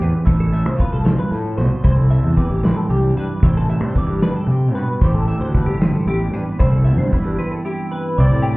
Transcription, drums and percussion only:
0.00 closed hi-hat medium
0.26 kick loud
0.26 closed hi-hat medium
0.53 closed hi-hat medium
0.79 kick medium
0.79 closed hi-hat medium
1.06 snare loud
1.06 closed hi-hat medium
1.33 closed hi-hat medium
1.59 closed hi-hat medium
1.84 kick loud
1.84 closed hi-hat medium
2.11 closed hi-hat medium
2.37 kick medium
2.37 closed hi-hat medium
2.65 snare loud
2.65 closed hi-hat medium
2.91 closed hi-hat medium
3.17 closed hi-hat medium
3.43 kick loud
3.43 closed hi-hat medium
3.69 closed hi-hat medium
3.96 kick medium
3.96 closed hi-hat medium
4.22 snare loud
4.22 closed hi-hat medium
4.49 closed hi-hat soft
4.76 closed hi-hat medium
5.02 kick loud
5.02 closed hi-hat medium
5.28 closed hi-hat medium
5.55 kick medium
5.55 closed hi-hat medium
5.81 snare loud
5.81 closed hi-hat medium
6.08 closed hi-hat medium
6.34 closed hi-hat medium
6.60 kick loud
6.60 closed hi-hat medium
6.87 closed hi-hat medium
7.13 kick medium
7.13 closed hi-hat soft

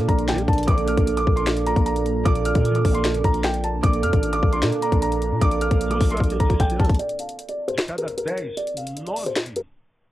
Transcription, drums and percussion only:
0.09 kick medium
0.09 closed hi-hat medium
0.18 closed hi-hat medium
0.28 finger snap medium
0.28 snare loud
0.28 closed hi-hat medium
0.38 closed hi-hat medium
0.48 kick loud
0.48 closed hi-hat soft
0.53 closed hi-hat soft
0.58 closed hi-hat medium
0.63 closed hi-hat medium
0.68 kick loud
0.68 closed hi-hat medium
0.78 closed hi-hat medium
0.88 closed hi-hat medium
0.97 kick loud
0.97 closed hi-hat medium
1.07 closed hi-hat medium
1.17 closed hi-hat medium
1.27 kick medium
1.37 closed hi-hat medium
1.47 finger snap loud
1.47 snare loud
1.47 closed hi-hat medium
1.57 closed hi-hat medium
1.67 closed hi-hat medium
1.76 kick medium
1.76 closed hi-hat medium
1.86 closed hi-hat medium
1.96 closed hi-hat medium
2.06 closed hi-hat medium
2.26 kick loud
2.26 closed hi-hat medium
2.36 closed hi-hat medium
2.45 closed hi-hat medium
2.55 kick loud
2.55 closed hi-hat medium
2.65 closed hi-hat medium
2.75 closed hi-hat medium
2.85 kick medium
2.85 open hi-hat loud
2.95 closed hi-hat medium
3.05 finger snap medium
3.05 snare loud
3.05 closed hi-hat medium
3.14 closed hi-hat medium
3.24 kick medium
3.24 closed hi-hat medium
3.34 closed hi-hat medium
3.44 finger snap medium
3.44 snare loud
3.44 closed hi-hat medium
3.54 closed hi-hat medium
3.64 closed hi-hat medium
3.83 kick loud
3.83 closed hi-hat medium
3.93 closed hi-hat medium
4.03 closed hi-hat medium
4.13 kick loud
4.13 closed hi-hat medium
4.23 closed hi-hat medium
4.33 closed hi-hat medium
4.43 kick medium
4.53 closed hi-hat medium
4.62 finger snap medium
4.62 snare loud
4.62 closed hi-hat medium
4.72 closed hi-hat medium
4.82 closed hi-hat medium
4.92 kick loud
4.92 closed hi-hat medium
5.02 closed hi-hat medium
5.12 closed hi-hat medium
5.22 closed hi-hat medium
5.41 kick loud
5.41 closed hi-hat medium
5.51 closed hi-hat medium
5.61 closed hi-hat medium
5.71 kick loud
5.71 closed hi-hat medium
5.81 closed hi-hat medium
5.91 closed hi-hat medium
6.01 kick loud
6.01 open hi-hat loud
6.10 closed hi-hat soft
6.17 kick medium
6.17 closed hi-hat soft
6.24 closed hi-hat medium
6.30 closed hi-hat medium
6.40 kick medium
6.40 closed hi-hat medium
6.50 kick medium
6.50 closed hi-hat medium
6.60 kick medium
6.60 closed hi-hat medium
6.70 closed hi-hat medium
6.80 kick loud
6.80 closed hi-hat soft
6.85 closed hi-hat soft
6.89 kick loud
6.89 closed hi-hat medium
6.94 closed hi-hat medium
6.99 closed hi-hat medium
7.09 closed hi-hat medium
7.19 closed hi-hat medium
7.29 closed hi-hat medium
7.39 closed hi-hat medium
7.49 closed hi-hat medium
7.68 closed hi-hat medium
7.78 finger snap medium
7.78 snare loud
7.78 closed hi-hat medium
7.88 closed hi-hat soft
7.98 closed hi-hat medium
8.08 closed hi-hat medium
8.18 closed hi-hat medium
8.28 closed hi-hat medium
8.38 closed hi-hat medium
8.57 closed hi-hat medium
8.67 closed hi-hat soft
8.77 closed hi-hat medium
8.87 closed hi-hat medium
8.97 closed hi-hat medium
9.07 closed hi-hat medium
9.16 open hi-hat loud
9.26 closed hi-hat medium
9.36 finger snap medium
9.36 snare loud
9.36 closed hi-hat medium
9.46 closed hi-hat medium
9.56 closed hi-hat medium

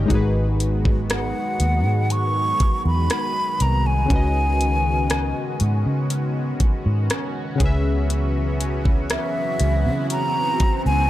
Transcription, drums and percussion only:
0.10 kick loud
0.10 closed hi-hat medium
0.60 closed hi-hat medium
0.85 kick medium
1.10 cross-stick loud
1.10 closed hi-hat medium
1.60 closed hi-hat medium
2.10 closed hi-hat medium
2.60 kick loud
2.60 closed hi-hat medium
3.10 cross-stick loud
3.10 closed hi-hat medium
3.60 closed hi-hat medium
4.10 kick loud
4.10 closed hi-hat medium
4.61 closed hi-hat medium
5.10 cross-stick loud
5.10 closed hi-hat medium
5.60 closed hi-hat medium
6.10 closed hi-hat medium
6.60 kick medium
6.60 closed hi-hat medium
7.10 cross-stick loud
7.10 closed hi-hat medium
7.60 kick loud
7.60 closed hi-hat medium
8.10 closed hi-hat medium
8.61 closed hi-hat medium
8.85 kick medium
9.10 cross-stick loud
9.10 closed hi-hat medium
9.60 closed hi-hat medium
10.10 closed hi-hat medium
10.60 kick loud
10.60 closed hi-hat medium

